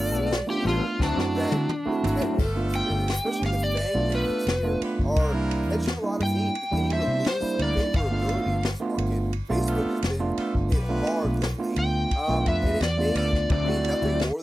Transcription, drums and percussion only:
0.31 snare loud
0.31 closed hi-hat medium
0.65 snare soft
0.65 closed hi-hat medium
1.00 kick medium
1.00 snare medium
1.19 snare medium
1.52 high tom medium
1.69 mid tom medium
2.04 floor tom loud
2.21 floor tom medium
2.39 kick loud
2.39 crash loud
2.74 ride bell medium
3.08 snare medium
3.08 ride bell medium
3.43 snare soft
3.43 ride bell medium
3.77 ride bell medium
4.12 ride bell medium
4.47 snare loud
4.47 ride bell medium
4.82 ride bell medium
4.99 kick medium
5.16 kick loud
5.16 ride bell medium
5.51 ride bell medium
5.86 snare medium
5.86 ride bell medium
6.20 ride bell medium
6.55 ride bell medium
6.90 ride bell medium
7.25 snare loud
7.25 ride bell medium
7.59 ride bell medium
7.77 kick medium
7.77 snare soft
7.94 kick loud
7.94 ride bell medium
8.29 ride bell medium
8.63 snare loud
8.63 ride bell medium
8.98 ride bell medium
9.33 ride bell medium
9.68 ride bell medium
10.03 snare loud
10.03 ride bell medium
10.38 ride bell medium
10.55 kick medium
10.72 kick loud
10.72 ride bell medium
11.07 ride bell medium
11.42 snare loud
11.42 ride bell medium
11.76 ride bell medium
12.11 kick medium
12.11 ride bell medium
12.46 kick medium
12.46 ride bell medium
12.63 kick medium
12.81 snare loud
12.81 ride bell medium
13.15 ride bell medium
13.33 kick medium
13.33 snare soft
13.50 kick loud
13.50 ride bell medium
13.85 ride bell medium
14.20 snare loud
14.20 ride bell medium

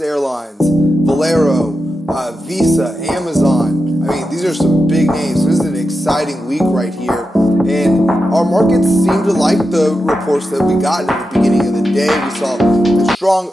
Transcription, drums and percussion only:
0.60 kick loud
1.10 kick loud
1.10 clap loud
1.60 kick loud
2.10 kick loud
2.10 clap loud
2.60 kick loud
3.10 kick loud
3.10 clap loud
3.60 kick loud
4.10 kick loud
4.10 clap loud
4.23 clap soft
4.60 kick loud
5.10 kick loud
5.10 clap loud
5.60 kick loud
6.10 kick loud
6.10 clap loud
6.60 kick loud
7.10 kick loud
7.10 clap loud
7.60 kick loud
8.10 kick loud
8.10 clap loud
8.23 clap soft
8.60 kick loud
8.60 maracas soft
8.74 maracas soft
8.85 open hi-hat medium
8.85 maracas medium
8.98 maracas soft
9.10 kick loud
9.10 clap loud
9.10 maracas soft
9.24 maracas soft
9.35 open hi-hat loud
9.35 maracas medium
9.49 maracas soft
9.60 kick loud
9.60 maracas soft
9.74 maracas soft
9.85 open hi-hat medium
9.85 maracas medium
9.99 maracas soft
10.10 kick loud
10.10 clap loud
10.10 maracas soft
10.35 open hi-hat loud
10.35 maracas medium
10.49 maracas soft
10.60 kick loud
10.60 maracas soft
10.74 maracas soft
10.85 open hi-hat medium
10.85 maracas medium
10.99 maracas soft
11.10 kick loud
11.10 clap loud
11.10 maracas soft
11.24 maracas soft
11.35 open hi-hat loud
11.35 maracas medium
11.49 maracas soft
11.60 kick loud
11.60 maracas soft
11.74 maracas soft
11.85 open hi-hat medium
11.85 maracas medium
11.98 maracas soft
12.10 kick loud
12.10 clap loud
12.10 maracas soft
12.23 clap soft
12.35 open hi-hat medium
12.35 maracas medium
12.48 maracas soft
12.60 kick loud
12.60 maracas medium
12.73 maracas soft
12.85 open hi-hat medium
12.85 maracas medium
12.99 maracas soft
13.09 kick loud
13.09 clap loud
13.09 maracas soft

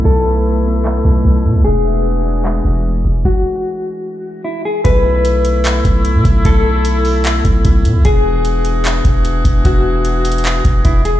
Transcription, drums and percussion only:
0.65 open hi-hat soft
0.85 clap loud
2.45 clap loud
3.25 kick loud
3.25 snare medium
4.85 kick loud
4.85 closed hi-hat medium
5.25 closed hi-hat medium
5.45 closed hi-hat medium
5.65 clap loud
5.65 closed hi-hat medium
5.85 kick medium
5.85 closed hi-hat medium
6.05 closed hi-hat medium
6.25 kick medium
6.25 closed hi-hat medium
6.45 kick loud
6.45 closed hi-hat medium
6.85 closed hi-hat medium
7.05 open hi-hat medium
7.25 clap loud
7.25 closed hi-hat medium
7.45 kick medium
7.45 closed hi-hat medium
7.65 kick loud
7.65 closed hi-hat medium
7.85 closed hi-hat medium
8.05 kick loud
8.05 closed hi-hat medium
8.45 closed hi-hat medium
8.65 closed hi-hat medium
8.85 clap loud
8.85 closed hi-hat medium
9.05 kick medium
9.05 closed hi-hat medium
9.25 closed hi-hat medium
9.45 kick medium
9.45 closed hi-hat medium
9.65 kick loud
9.65 closed hi-hat medium
10.05 closed hi-hat medium
10.25 closed hi-hat medium
10.25 open hi-hat medium
10.32 closed hi-hat medium
10.38 closed hi-hat soft
10.45 clap loud
10.45 closed hi-hat medium
10.65 kick medium
10.65 closed hi-hat medium
10.85 kick loud
10.85 closed hi-hat medium
11.05 closed hi-hat medium

